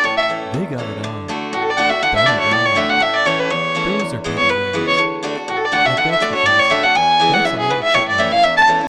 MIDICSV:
0, 0, Header, 1, 4, 480
1, 0, Start_track
1, 0, Tempo, 246812
1, 91, Time_signature, 4, 2, 24, 8
1, 17252, End_track
2, 0, Start_track
2, 0, Title_t, "Fiddle"
2, 0, Program_c, 0, 110
2, 91, Note_on_c, 0, 73, 84
2, 325, Note_off_c, 0, 73, 0
2, 336, Note_on_c, 0, 76, 94
2, 478, Note_off_c, 0, 76, 0
2, 2981, Note_on_c, 0, 66, 71
2, 3149, Note_on_c, 0, 69, 81
2, 3178, Note_off_c, 0, 66, 0
2, 3310, Note_on_c, 0, 74, 75
2, 3339, Note_off_c, 0, 69, 0
2, 3451, Note_on_c, 0, 78, 91
2, 3480, Note_off_c, 0, 74, 0
2, 3691, Note_on_c, 0, 76, 87
2, 3721, Note_off_c, 0, 78, 0
2, 3928, Note_on_c, 0, 78, 96
2, 3958, Note_off_c, 0, 76, 0
2, 4179, Note_off_c, 0, 78, 0
2, 4194, Note_on_c, 0, 76, 93
2, 4401, Note_on_c, 0, 74, 80
2, 4430, Note_off_c, 0, 76, 0
2, 4647, Note_off_c, 0, 74, 0
2, 4659, Note_on_c, 0, 73, 87
2, 4915, Note_on_c, 0, 74, 92
2, 4944, Note_off_c, 0, 73, 0
2, 5165, Note_on_c, 0, 73, 89
2, 5194, Note_off_c, 0, 74, 0
2, 5382, Note_on_c, 0, 76, 83
2, 5411, Note_off_c, 0, 73, 0
2, 5633, Note_on_c, 0, 78, 97
2, 5662, Note_off_c, 0, 76, 0
2, 5870, Note_on_c, 0, 76, 87
2, 5899, Note_off_c, 0, 78, 0
2, 6104, Note_on_c, 0, 74, 96
2, 6133, Note_off_c, 0, 76, 0
2, 6343, Note_on_c, 0, 73, 82
2, 6373, Note_off_c, 0, 74, 0
2, 6595, Note_on_c, 0, 71, 97
2, 6624, Note_off_c, 0, 73, 0
2, 6822, Note_on_c, 0, 73, 82
2, 6851, Note_off_c, 0, 71, 0
2, 7779, Note_off_c, 0, 73, 0
2, 8505, Note_on_c, 0, 73, 94
2, 8743, Note_on_c, 0, 71, 84
2, 8772, Note_off_c, 0, 73, 0
2, 9465, Note_off_c, 0, 71, 0
2, 9480, Note_on_c, 0, 73, 89
2, 9689, Note_off_c, 0, 73, 0
2, 10680, Note_on_c, 0, 66, 72
2, 10830, Note_on_c, 0, 69, 77
2, 10860, Note_off_c, 0, 66, 0
2, 10993, Note_on_c, 0, 74, 76
2, 11023, Note_off_c, 0, 69, 0
2, 11148, Note_on_c, 0, 78, 102
2, 11178, Note_off_c, 0, 74, 0
2, 11393, Note_on_c, 0, 76, 87
2, 11422, Note_off_c, 0, 78, 0
2, 11625, Note_on_c, 0, 78, 95
2, 11654, Note_off_c, 0, 76, 0
2, 11865, Note_off_c, 0, 78, 0
2, 11873, Note_on_c, 0, 76, 93
2, 12105, Note_on_c, 0, 74, 76
2, 12135, Note_off_c, 0, 76, 0
2, 12321, Note_off_c, 0, 74, 0
2, 12332, Note_on_c, 0, 73, 95
2, 12558, Note_on_c, 0, 74, 104
2, 12587, Note_off_c, 0, 73, 0
2, 12821, Note_on_c, 0, 73, 90
2, 12850, Note_off_c, 0, 74, 0
2, 13047, Note_on_c, 0, 76, 95
2, 13077, Note_off_c, 0, 73, 0
2, 13293, Note_on_c, 0, 78, 93
2, 13322, Note_off_c, 0, 76, 0
2, 13535, Note_on_c, 0, 80, 106
2, 13564, Note_off_c, 0, 78, 0
2, 14267, Note_on_c, 0, 78, 91
2, 14296, Note_off_c, 0, 80, 0
2, 14488, Note_on_c, 0, 76, 85
2, 14518, Note_off_c, 0, 78, 0
2, 14736, Note_off_c, 0, 76, 0
2, 14750, Note_on_c, 0, 68, 77
2, 14982, Note_on_c, 0, 71, 82
2, 15012, Note_off_c, 0, 68, 0
2, 15215, Note_off_c, 0, 71, 0
2, 15226, Note_on_c, 0, 76, 102
2, 15450, Note_on_c, 0, 73, 87
2, 15479, Note_off_c, 0, 76, 0
2, 15696, Note_off_c, 0, 73, 0
2, 15714, Note_on_c, 0, 74, 86
2, 15931, Note_on_c, 0, 76, 82
2, 15960, Note_off_c, 0, 74, 0
2, 16179, Note_on_c, 0, 77, 119
2, 16209, Note_off_c, 0, 76, 0
2, 16405, Note_on_c, 0, 76, 90
2, 16434, Note_off_c, 0, 77, 0
2, 16653, Note_off_c, 0, 76, 0
2, 16664, Note_on_c, 0, 81, 103
2, 16802, Note_off_c, 0, 81, 0
2, 17252, End_track
3, 0, Start_track
3, 0, Title_t, "Steel-string acoustic guitar"
3, 0, Program_c, 1, 25
3, 72, Note_on_c, 1, 45, 89
3, 552, Note_on_c, 1, 52, 57
3, 569, Note_on_c, 1, 57, 58
3, 582, Note_on_c, 1, 61, 67
3, 593, Note_on_c, 1, 64, 69
3, 997, Note_off_c, 1, 45, 0
3, 1020, Note_off_c, 1, 52, 0
3, 1028, Note_off_c, 1, 57, 0
3, 1035, Note_off_c, 1, 61, 0
3, 1040, Note_off_c, 1, 64, 0
3, 1044, Note_on_c, 1, 40, 87
3, 1517, Note_on_c, 1, 52, 56
3, 1533, Note_on_c, 1, 57, 61
3, 1543, Note_on_c, 1, 61, 64
3, 1550, Note_on_c, 1, 64, 60
3, 1964, Note_off_c, 1, 40, 0
3, 1983, Note_off_c, 1, 52, 0
3, 1991, Note_off_c, 1, 57, 0
3, 1996, Note_off_c, 1, 61, 0
3, 2000, Note_off_c, 1, 64, 0
3, 2019, Note_on_c, 1, 50, 85
3, 2472, Note_off_c, 1, 50, 0
3, 2495, Note_on_c, 1, 50, 88
3, 2511, Note_on_c, 1, 57, 97
3, 2514, Note_on_c, 1, 62, 94
3, 2524, Note_on_c, 1, 66, 92
3, 2953, Note_off_c, 1, 50, 0
3, 2961, Note_off_c, 1, 57, 0
3, 2962, Note_off_c, 1, 62, 0
3, 2967, Note_off_c, 1, 66, 0
3, 2972, Note_on_c, 1, 45, 89
3, 3453, Note_on_c, 1, 50, 90
3, 3465, Note_on_c, 1, 57, 92
3, 3479, Note_on_c, 1, 62, 91
3, 3483, Note_on_c, 1, 66, 92
3, 3673, Note_off_c, 1, 66, 0
3, 3691, Note_off_c, 1, 50, 0
3, 3696, Note_on_c, 1, 66, 60
3, 3697, Note_off_c, 1, 57, 0
3, 3704, Note_off_c, 1, 62, 0
3, 3739, Note_on_c, 1, 62, 53
3, 3888, Note_off_c, 1, 45, 0
3, 3925, Note_off_c, 1, 66, 0
3, 3942, Note_on_c, 1, 50, 92
3, 3946, Note_off_c, 1, 62, 0
3, 4388, Note_off_c, 1, 50, 0
3, 4412, Note_on_c, 1, 50, 91
3, 4427, Note_on_c, 1, 57, 91
3, 4437, Note_on_c, 1, 62, 103
3, 4453, Note_on_c, 1, 66, 98
3, 4871, Note_off_c, 1, 50, 0
3, 4879, Note_off_c, 1, 57, 0
3, 4884, Note_off_c, 1, 62, 0
3, 4887, Note_on_c, 1, 45, 89
3, 4892, Note_off_c, 1, 66, 0
3, 5351, Note_on_c, 1, 50, 92
3, 5363, Note_on_c, 1, 57, 94
3, 5377, Note_on_c, 1, 62, 93
3, 5388, Note_on_c, 1, 66, 91
3, 5806, Note_off_c, 1, 45, 0
3, 5821, Note_off_c, 1, 50, 0
3, 5827, Note_off_c, 1, 57, 0
3, 5834, Note_off_c, 1, 62, 0
3, 5839, Note_off_c, 1, 66, 0
3, 5841, Note_on_c, 1, 45, 90
3, 6327, Note_on_c, 1, 52, 85
3, 6338, Note_on_c, 1, 57, 92
3, 6351, Note_on_c, 1, 61, 94
3, 6366, Note_on_c, 1, 64, 105
3, 6762, Note_off_c, 1, 45, 0
3, 6789, Note_off_c, 1, 52, 0
3, 6794, Note_off_c, 1, 57, 0
3, 6801, Note_off_c, 1, 61, 0
3, 6808, Note_off_c, 1, 64, 0
3, 6816, Note_on_c, 1, 40, 91
3, 7288, Note_on_c, 1, 52, 90
3, 7304, Note_on_c, 1, 57, 88
3, 7318, Note_on_c, 1, 61, 91
3, 7326, Note_on_c, 1, 64, 84
3, 7729, Note_off_c, 1, 40, 0
3, 7749, Note_off_c, 1, 52, 0
3, 7757, Note_off_c, 1, 57, 0
3, 7764, Note_off_c, 1, 61, 0
3, 7768, Note_off_c, 1, 64, 0
3, 7768, Note_on_c, 1, 40, 89
3, 8250, Note_on_c, 1, 52, 90
3, 8257, Note_on_c, 1, 56, 90
3, 8272, Note_on_c, 1, 59, 103
3, 8283, Note_on_c, 1, 64, 107
3, 8468, Note_off_c, 1, 64, 0
3, 8489, Note_off_c, 1, 52, 0
3, 8492, Note_off_c, 1, 56, 0
3, 8492, Note_on_c, 1, 64, 58
3, 8500, Note_off_c, 1, 59, 0
3, 8533, Note_on_c, 1, 59, 51
3, 8685, Note_off_c, 1, 40, 0
3, 8722, Note_off_c, 1, 64, 0
3, 8736, Note_on_c, 1, 47, 89
3, 8742, Note_off_c, 1, 59, 0
3, 9205, Note_on_c, 1, 52, 82
3, 9218, Note_on_c, 1, 56, 95
3, 9234, Note_on_c, 1, 59, 94
3, 9235, Note_on_c, 1, 64, 85
3, 9649, Note_off_c, 1, 47, 0
3, 9666, Note_off_c, 1, 52, 0
3, 9673, Note_off_c, 1, 56, 0
3, 9681, Note_off_c, 1, 59, 0
3, 9682, Note_off_c, 1, 64, 0
3, 9692, Note_on_c, 1, 50, 86
3, 10141, Note_off_c, 1, 50, 0
3, 10164, Note_on_c, 1, 50, 94
3, 10176, Note_on_c, 1, 57, 91
3, 10184, Note_on_c, 1, 62, 94
3, 10201, Note_on_c, 1, 66, 102
3, 10389, Note_off_c, 1, 66, 0
3, 10405, Note_off_c, 1, 50, 0
3, 10411, Note_off_c, 1, 57, 0
3, 10412, Note_on_c, 1, 66, 59
3, 10415, Note_off_c, 1, 62, 0
3, 10449, Note_on_c, 1, 62, 47
3, 10641, Note_off_c, 1, 66, 0
3, 10657, Note_on_c, 1, 45, 88
3, 10660, Note_off_c, 1, 62, 0
3, 11119, Note_on_c, 1, 50, 87
3, 11130, Note_on_c, 1, 57, 92
3, 11139, Note_on_c, 1, 62, 91
3, 11148, Note_on_c, 1, 66, 87
3, 11342, Note_off_c, 1, 66, 0
3, 11363, Note_off_c, 1, 50, 0
3, 11365, Note_on_c, 1, 66, 61
3, 11368, Note_off_c, 1, 57, 0
3, 11373, Note_off_c, 1, 62, 0
3, 11403, Note_on_c, 1, 62, 51
3, 11568, Note_off_c, 1, 45, 0
3, 11597, Note_off_c, 1, 66, 0
3, 11611, Note_on_c, 1, 50, 85
3, 11616, Note_off_c, 1, 62, 0
3, 12040, Note_off_c, 1, 50, 0
3, 12064, Note_on_c, 1, 50, 95
3, 12082, Note_on_c, 1, 57, 91
3, 12095, Note_on_c, 1, 62, 93
3, 12104, Note_on_c, 1, 66, 99
3, 12289, Note_off_c, 1, 66, 0
3, 12312, Note_on_c, 1, 66, 58
3, 12314, Note_off_c, 1, 50, 0
3, 12324, Note_off_c, 1, 57, 0
3, 12330, Note_off_c, 1, 62, 0
3, 12353, Note_on_c, 1, 62, 51
3, 12551, Note_off_c, 1, 66, 0
3, 12563, Note_on_c, 1, 45, 94
3, 12571, Note_off_c, 1, 62, 0
3, 13025, Note_on_c, 1, 50, 91
3, 13043, Note_on_c, 1, 57, 92
3, 13058, Note_on_c, 1, 62, 89
3, 13068, Note_on_c, 1, 66, 98
3, 13266, Note_off_c, 1, 66, 0
3, 13275, Note_off_c, 1, 50, 0
3, 13284, Note_off_c, 1, 57, 0
3, 13289, Note_on_c, 1, 66, 58
3, 13291, Note_off_c, 1, 62, 0
3, 13326, Note_on_c, 1, 62, 53
3, 13481, Note_off_c, 1, 45, 0
3, 13519, Note_off_c, 1, 66, 0
3, 13519, Note_on_c, 1, 40, 88
3, 13537, Note_off_c, 1, 62, 0
3, 13994, Note_on_c, 1, 52, 89
3, 14011, Note_on_c, 1, 56, 90
3, 14023, Note_on_c, 1, 59, 91
3, 14037, Note_on_c, 1, 64, 98
3, 14439, Note_off_c, 1, 40, 0
3, 14460, Note_off_c, 1, 52, 0
3, 14468, Note_off_c, 1, 56, 0
3, 14474, Note_off_c, 1, 59, 0
3, 14481, Note_off_c, 1, 64, 0
3, 14493, Note_on_c, 1, 42, 90
3, 14949, Note_off_c, 1, 42, 0
3, 14984, Note_on_c, 1, 44, 88
3, 15434, Note_off_c, 1, 44, 0
3, 15441, Note_on_c, 1, 45, 89
3, 15907, Note_on_c, 1, 52, 84
3, 15917, Note_on_c, 1, 57, 84
3, 15938, Note_on_c, 1, 61, 94
3, 15942, Note_on_c, 1, 64, 101
3, 16134, Note_off_c, 1, 64, 0
3, 16155, Note_off_c, 1, 52, 0
3, 16157, Note_on_c, 1, 64, 66
3, 16160, Note_off_c, 1, 57, 0
3, 16170, Note_off_c, 1, 61, 0
3, 16192, Note_on_c, 1, 61, 48
3, 16358, Note_off_c, 1, 45, 0
3, 16392, Note_off_c, 1, 64, 0
3, 16408, Note_on_c, 1, 40, 93
3, 16409, Note_off_c, 1, 61, 0
3, 16869, Note_on_c, 1, 52, 80
3, 16882, Note_on_c, 1, 57, 96
3, 16900, Note_on_c, 1, 61, 83
3, 16908, Note_on_c, 1, 64, 98
3, 17109, Note_off_c, 1, 64, 0
3, 17115, Note_off_c, 1, 52, 0
3, 17122, Note_off_c, 1, 57, 0
3, 17131, Note_off_c, 1, 61, 0
3, 17132, Note_on_c, 1, 64, 60
3, 17170, Note_on_c, 1, 61, 53
3, 17252, Note_off_c, 1, 40, 0
3, 17252, Note_off_c, 1, 61, 0
3, 17252, Note_off_c, 1, 64, 0
3, 17252, End_track
4, 0, Start_track
4, 0, Title_t, "Upright bass"
4, 0, Program_c, 2, 32
4, 78, Note_on_c, 2, 33, 84
4, 797, Note_off_c, 2, 33, 0
4, 1049, Note_on_c, 2, 40, 83
4, 1765, Note_off_c, 2, 40, 0
4, 2007, Note_on_c, 2, 38, 89
4, 2724, Note_off_c, 2, 38, 0
4, 2964, Note_on_c, 2, 33, 83
4, 3682, Note_off_c, 2, 33, 0
4, 3934, Note_on_c, 2, 38, 87
4, 4292, Note_off_c, 2, 38, 0
4, 4403, Note_on_c, 2, 38, 84
4, 4817, Note_off_c, 2, 38, 0
4, 4890, Note_on_c, 2, 37, 87
4, 5301, Note_off_c, 2, 37, 0
4, 5379, Note_on_c, 2, 35, 86
4, 5786, Note_off_c, 2, 35, 0
4, 5847, Note_on_c, 2, 33, 87
4, 6564, Note_off_c, 2, 33, 0
4, 6814, Note_on_c, 2, 40, 90
4, 7528, Note_off_c, 2, 40, 0
4, 7788, Note_on_c, 2, 28, 82
4, 8496, Note_off_c, 2, 28, 0
4, 8738, Note_on_c, 2, 35, 80
4, 9145, Note_off_c, 2, 35, 0
4, 9211, Note_on_c, 2, 37, 83
4, 9621, Note_off_c, 2, 37, 0
4, 9685, Note_on_c, 2, 38, 85
4, 10402, Note_off_c, 2, 38, 0
4, 10662, Note_on_c, 2, 33, 90
4, 11372, Note_off_c, 2, 33, 0
4, 11630, Note_on_c, 2, 38, 91
4, 12336, Note_off_c, 2, 38, 0
4, 12569, Note_on_c, 2, 33, 87
4, 13283, Note_off_c, 2, 33, 0
4, 13519, Note_on_c, 2, 40, 91
4, 14236, Note_off_c, 2, 40, 0
4, 14488, Note_on_c, 2, 35, 87
4, 15202, Note_off_c, 2, 35, 0
4, 15441, Note_on_c, 2, 33, 90
4, 16157, Note_off_c, 2, 33, 0
4, 16407, Note_on_c, 2, 28, 85
4, 17121, Note_off_c, 2, 28, 0
4, 17252, End_track
0, 0, End_of_file